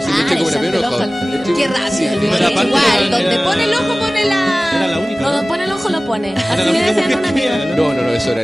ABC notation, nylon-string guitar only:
X:1
M:3/4
L:1/8
Q:1/4=86
K:C#m
V:1 name="Nylon-string guitar" clef=bass
(3C, [G,^B,] [G,B,] (3[G,B,] [G,B,] [G,B,] (3[G,B,] [G,B,] [G,B,] | (3E, [G,C] [G,C] (3[G,C] [G,C] [G,C] (3[G,C] [G,C] [G,C] | (3C, [G,C] [G,C] (3[G,C] [G,C] [G,C] (3[G,C] [G,C] [G,C] | [K:Alyd] (3A,, [G,C] [G,C] (3[G,C] [G,C] [G,C] (3[G,C] [G,C] [G,C] |]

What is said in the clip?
sí, Ah, le eché como una peor ojo Qué rápido sí, el le- Moroch. Pero aparte Igual, era- donde pone el ojo pone la... Era la única, donde pone el ojo lo pone. Así me decían un amigo. ¿no? No, no, no, eso era,